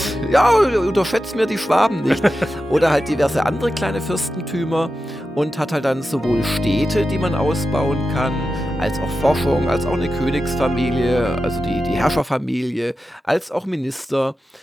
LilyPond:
<<
  \new Staff \with { instrumentName = "Pipe organ" } { \time 3/4 \key aes \major \tempo 4 = 59 << { ees''4. bes'8 aes'4 | g'2 r4 | <ees'' c''' ees'''>4 <c'' aes'' c'''>4 <bes' g'' bes''>4 | <aes' f'' aes''>4. <g' g''>8 <f' c'' f''>4 | } \\ { <ees' aes'>2 <des' f'>4 | <bes ees'>2. | <aes, ees c' ees'>2 <g, e c'>4 | <f, f c' f'>2. | } >> }
  \new Staff \with { instrumentName = "Pipe organ" } { \clef bass \time 3/4 \key aes \major <c, c>4 c'4 <des, des>4 | <ees, ees>4 des4 f4 | aes,,2 g,,4 | f,,2. | }
>>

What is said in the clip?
ja, unterschätzt mir die Schwaben nicht. Oder halt diverse andere kleine Fürstentümer und hat halt dann sowohl Städte, die man ausbauen kann, als auch Forschung, als auch eine Königsfamilie, also die, die Herrscherfamilie, als auch Minister